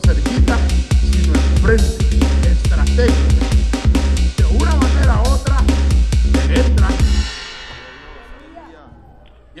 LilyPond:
<<
  \new Staff \with { instrumentName = "Sub bass" } { \clef bass \time 4/4 \key b \mixolydian \tempo 4 = 138 cis,16 r8 cis,8. b,,16 r16 cis,16 cis,8. cis,8. r16 | cis,16 r8 cis,8. b,,16 r8 cis,8. cis,8. r16 | cis,16 r8 cis,8. b,,16 r16 cis,16 cis,8. cis,8. r16 | cis,16 r8 cis,8. b,,16 r8 cis,8. cis,8. r16 |
cis,8 r2. r8 | }
  \new DrumStaff \with { instrumentName = "Drums" } \drummode { \time 4/4 <bd cymr>8 <cymr sn>16 bd16 <cymr sn>8 cymr8 <bd cymr>8 cymr16 cymr16 <cymr sn>8 <bd cymr>16 bd16 | hho8 <bd cymr>16 cymr16 <cymr sn>8 <bd cymr>8 <bd cymr>8 cymr8 <cymr sn>8 <bd cymr>16 sn16 | <bd cymr>8 <cymr sn>16 bd16 <cymr sn>8 cymr8 <bd cymr>8 cymr16 cymr16 <cymr sn>8 <bd cymr>16 bd16 | hho8 <bd cymr>16 cymr16 <cymr sn>8 <bd cymr>8 <bd cymr>8 <cymr sn>8 <cymr sn>8 <bd cymr>16 sn16 |
<cymc bd>4 r4 r4 r4 | }
>>